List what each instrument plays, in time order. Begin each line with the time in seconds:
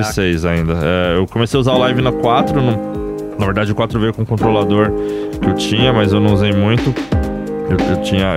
1.72 upright piano D#3 G#3 C4 G4
2.07 vibraphone A#4
2.38 upright piano D#3 G#3 C4 G5, vibraphone C5
2.93 vibraphone G#4
4.40 upright piano D#3 G#3 C4 G5, vibraphone G#4
5.41 upright piano D#3 G#3 C4 G4
5.76 upright piano D#3 G#3 C4, vibraphone A#4
5.80 upright piano G4
6.30 vibraphone C5
6.78 snare
6.97 snare
7.11 upright piano D#3 G#3 C4 G4, kick, closed hi-hat
7.46 vibraphone A#4
7.78 upright piano D#3 G#3 C4 G5, vibraphone C5, snare, closed hi-hat